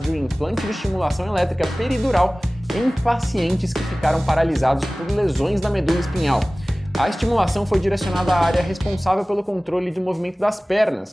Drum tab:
CC |----------------|----------------|----------------|----------------|
HH |x-x-x-x-x-x-x-o-|x-x-x-x-x-x-x-o-|x-x-x-x-x-x-x-o-|x-x-x-x-x-x-----|
CP |----x-------x---|----x-------x---|----x-------x---|----x-----------|
SD |----o-------o---|----o----o--o---|----o-------o---|----o-------oooo|
BD |o-o---o-o-------|o-o---o-o-------|o-o---o-o-------|o-o---o-o-o-----|

CC |--x-------------|
HH |----------------|
CP |----------------|
SD |o---------------|
BD |o-o-------------|